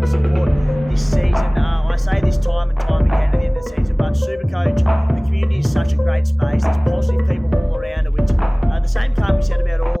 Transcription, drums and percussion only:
0.02 snare, closed hi-hat
0.13 snare
0.24 snare, closed hi-hat
0.35 snare
0.46 kick
1.13 kick
1.24 kick
1.35 clap
1.57 kick
1.90 cross-stick
2.12 kick
2.23 kick
2.78 clap
2.89 kick
3.00 kick
3.11 clap
3.33 kick
3.66 cross-stick
3.77 kick
3.99 kick
4.66 kick
4.77 kick
4.88 clap
5.10 kick
5.43 cross-stick
5.65 kick
5.76 kick
6.42 kick
6.53 kick
6.64 clap
6.86 kick
7.19 cross-stick
7.30 kick
7.52 kick, closed hi-hat
7.74 closed hi-hat
7.96 closed hi-hat
8.02 closed hi-hat
8.07 closed hi-hat
8.13 closed hi-hat
8.18 kick, closed hi-hat
8.30 kick
8.40 clap, closed hi-hat
8.63 kick, closed hi-hat
8.85 closed hi-hat
8.96 cross-stick
9.07 closed hi-hat
9.12 closed hi-hat
9.18 kick, closed hi-hat
9.23 closed hi-hat
9.29 kick, closed hi-hat
9.51 open hi-hat
9.73 closed hi-hat
9.84 clap

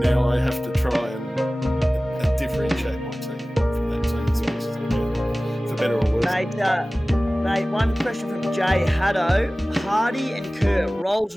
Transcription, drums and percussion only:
0.04 kick, closed hi-hat
0.51 closed hi-hat
0.74 kick, closed hi-hat
0.90 closed hi-hat
0.95 finger snap, snare
1.38 closed hi-hat
1.62 closed hi-hat
1.82 kick, closed hi-hat
2.24 kick, closed hi-hat
2.54 closed hi-hat
2.69 finger snap, snare, closed hi-hat
3.12 closed hi-hat
3.39 closed hi-hat
3.56 kick, closed hi-hat
4.04 closed hi-hat
4.27 kick, closed hi-hat
4.43 closed hi-hat
4.48 finger snap, snare
4.91 closed hi-hat
5.15 closed hi-hat
5.35 closed hi-hat
5.78 closed hi-hat
6.02 kick, closed hi-hat
6.22 finger snap, snare, closed hi-hat
6.65 closed hi-hat
6.92 closed hi-hat
7.08 kick, closed hi-hat
7.56 closed hi-hat
7.79 kick, closed hi-hat
7.96 closed hi-hat
8.00 finger snap, snare
8.43 closed hi-hat
8.68 closed hi-hat
8.87 kick, closed hi-hat
9.29 kick, closed hi-hat
9.59 closed hi-hat
9.75 finger snap, snare, closed hi-hat
10.18 closed hi-hat
10.44 closed hi-hat
10.61 kick, closed hi-hat
10.88 closed hi-hat

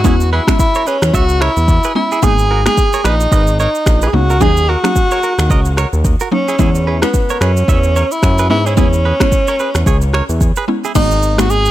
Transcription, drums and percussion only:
0.04 kick, shaker
0.20 shaker
0.48 finger snap, kick, cross-stick, shaker
0.59 kick, shaker
0.75 shaker
0.87 shaker
1.02 finger snap, cross-stick, shaker
1.14 kick, shaker
1.29 shaker
1.41 finger snap, cross-stick
1.57 shaker
1.68 kick, shaker
1.83 shaker
2.12 shaker
2.23 kick, shaker
2.39 shaker
2.66 finger snap, cross-stick, shaker
2.77 kick, shaker
2.93 shaker
3.04 finger snap, cross-stick, shaker
3.20 shaker
3.32 kick, shaker
3.47 shaker
3.60 shaker
3.75 shaker
3.86 finger snap, kick, cross-stick, shaker
4.02 shaker
4.30 shaker
4.41 kick, shaker
4.57 shaker
4.84 finger snap, cross-stick, shaker
4.96 kick, shaker
5.11 shaker
5.23 shaker
5.39 finger snap, cross-stick, shaker
5.50 kick, shaker
5.65 shaker
5.77 finger snap, cross-stick, shaker
5.93 shaker
6.04 kick, shaker
6.20 shaker
6.48 shaker
6.59 kick, shaker
6.75 shaker
7.02 finger snap, cross-stick, shaker
7.14 kick, shaker
7.29 shaker
7.41 finger snap, cross-stick, shaker
7.57 shaker
7.68 kick, shaker
7.83 shaker
7.96 shaker
8.11 shaker
8.23 finger snap, kick, cross-stick, shaker
8.38 shaker
8.66 shaker
8.77 kick, shaker
8.93 shaker
9.20 finger snap, kick, cross-stick, shaker
9.32 kick, shaker
9.47 shaker
9.59 shaker
9.75 finger snap, cross-stick, shaker
9.86 kick, shaker
10.02 shaker
10.14 finger snap, cross-stick
10.29 shaker
10.41 kick, shaker
10.56 shaker
10.84 shaker
10.95 kick, crash, shaker
11.11 shaker
11.22 shaker
11.38 finger snap, cross-stick, shaker
11.50 shaker
11.65 shaker

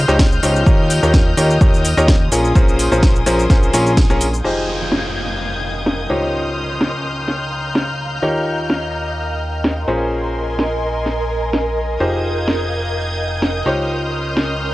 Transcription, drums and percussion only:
0.09 shaker
0.19 kick, snare, open hi-hat, shaker
0.32 shaker
0.43 open hi-hat, shaker
0.56 shaker
0.66 kick, shaker
0.90 open hi-hat, shaker
1.03 shaker
1.14 kick, snare, shaker
1.37 open hi-hat, shaker
1.50 shaker
1.61 kick, shaker
1.74 shaker
1.85 open hi-hat, shaker
1.98 shaker
2.08 kick, snare, shaker
2.32 open hi-hat, shaker
2.45 shaker
2.55 kick, shaker
2.68 shaker
2.79 open hi-hat, shaker
2.92 shaker
3.03 kick, snare, shaker
3.16 shaker
3.26 open hi-hat, shaker
3.39 shaker
3.50 kick, snare, shaker
3.63 shaker
3.73 open hi-hat, shaker
3.86 shaker
3.97 kick, snare, open hi-hat, shaker
4.10 shaker
4.21 open hi-hat, shaker
4.34 shaker
4.92 snare
5.86 snare
6.81 snare
7.28 snare
7.75 snare
8.70 snare
9.64 snare
10.59 snare
11.06 snare
11.53 snare
12.48 snare
13.42 snare
14.37 snare

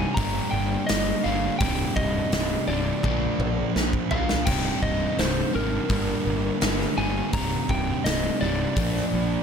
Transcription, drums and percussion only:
0.17 kick, open hi-hat
0.89 snare, open hi-hat
1.60 kick, open hi-hat
1.97 kick
2.32 snare, open hi-hat
3.03 kick, high tom
3.40 mid tom
3.76 snare
3.93 kick
4.11 floor tom
4.29 snare
4.46 kick, open hi-hat, crash
4.83 kick
5.18 snare, open hi-hat
5.89 kick, open hi-hat
6.61 snare, open hi-hat
6.81 snare
7.33 kick, open hi-hat
7.69 kick
8.05 snare, open hi-hat
8.76 kick, open hi-hat
8.96 snare

